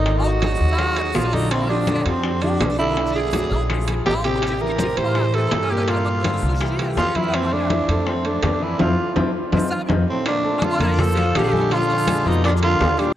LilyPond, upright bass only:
\new Staff \with { instrumentName = "Upright bass" } { \clef bass \time 4/4 \key f \major \tempo 4 = 165 aes,,4. ees,4. bes,,4~ | bes,,4. f,4. b,,4~ | b,,4. bes,,4. a,,4~ | a,,4. a,4. g,4~ |
g,4. c,4. f,4~ | f,4. f,4. f,4 | f,8 r8 f,8 r8 f,8 r8 f,8 r8 | \key bes \major r4. f,4. bes,,4~ |
bes,,4. f,4. ees,4 | }